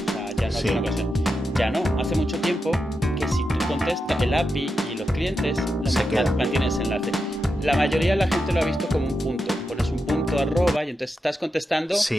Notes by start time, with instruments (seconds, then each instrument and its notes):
Already playing: tine electric piano A#3 D4 F4 G4
0.08 snare, clap, closed hi-hat
0.27 closed hi-hat
0.38 slap bass F1, kick, closed hi-hat
0.57 closed hi-hat
0.66 slap bass C2, tine electric piano A#3 D4 D#4 G4, closed hi-hat
0.86 slap bass A#1, closed hi-hat
0.97 closed hi-hat
1.15 kick, closed hi-hat
1.26 slap bass C2, snare, clap, closed hi-hat
1.45 closed hi-hat
1.55 slap bass C2, kick, closed hi-hat
1.75 snare, closed hi-hat
1.84 slap bass A#1, tine electric piano G#3 C4 D4 G4, kick, closed hi-hat
2.04 closed hi-hat
2.14 kick, closed hi-hat
2.34 snare, closed hi-hat
2.44 snare, clap, closed hi-hat
2.62 closed hi-hat
2.73 slap bass D2, kick, closed hi-hat
2.92 closed hi-hat
3.01 slap bass D3, tine electric piano A3 C4 D#4 F#4, kick, closed hi-hat
3.20 slap bass D2, closed hi-hat
3.31 tine electric piano C6, kick, closed hi-hat
3.50 slap bass D#2, kick, closed hi-hat
3.60 slap bass D#2, tine electric piano A5, snare, clap, closed hi-hat
3.79 slap bass D2, closed hi-hat
3.90 tine electric piano F#5, closed hi-hat
4.09 slap bass D2, snare, closed hi-hat
4.18 slap bass G1, tine electric piano A#3 D4 F4 F#4, kick, closed hi-hat
4.27 tine electric piano G4
4.38 closed hi-hat
4.49 closed hi-hat
4.68 snare, closed hi-hat
4.78 snare, clap, closed hi-hat
4.97 closed hi-hat
5.08 slap bass F1, kick, closed hi-hat
5.26 closed hi-hat
5.36 slap bass C2, tine electric piano A#3 D4 D#4 F#4, closed hi-hat
5.45 tine electric piano G4
5.56 slap bass A#1, closed hi-hat
5.67 closed hi-hat
5.86 kick, closed hi-hat
5.96 slap bass C2, tine electric piano D#4 C5, snare, clap, closed hi-hat
6.15 tine electric piano D4 A#4, closed hi-hat
6.26 slap bass C2, kick, closed hi-hat
6.44 tine electric piano A#3 G4, snare, closed hi-hat
6.53 slap bass A#1, tine electric piano G#3 C4 D4 G4, kick, closed hi-hat
6.74 closed hi-hat
6.85 closed hi-hat
7.03 snare, closed hi-hat
7.14 snare, clap, closed hi-hat
7.32 closed hi-hat
7.44 slap bass G1, kick, closed hi-hat
7.62 closed hi-hat
7.72 slap bass D2, tine electric piano A3 C4 D#4 F#4, kick, closed hi-hat
7.92 slap bass C2, closed hi-hat
8.02 kick, closed hi-hat
8.21 kick, closed hi-hat
8.32 slap bass D2, tine electric piano A5, snare, clap, closed hi-hat
8.50 kick, closed hi-hat
8.61 slap bass D2, tine electric piano D5, closed hi-hat
8.80 snare, closed hi-hat
8.89 slap bass G1, tine electric piano A#3 D4 F4 G4, kick, closed hi-hat
9.09 closed hi-hat
9.20 closed hi-hat
9.39 snare, closed hi-hat
9.50 snare, clap, closed hi-hat
9.69 closed hi-hat
9.79 slap bass F1, kick, closed hi-hat
9.98 closed hi-hat
10.07 slap bass C2, tine electric piano A#3 D4 D#4 G4, closed hi-hat
10.27 slap bass A#1, closed hi-hat
10.38 closed hi-hat
10.57 kick, closed hi-hat
10.68 slap bass C2, snare, clap, closed hi-hat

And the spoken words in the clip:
O sea, ya no había una conexión. Ya no. Hace mucho tiempo que si tú contestas, el API y los clientes lo mantienen ese enlace. La mayoría de la gente lo ha visto como un punto. Pones un punto arroba y entonces estás contestando,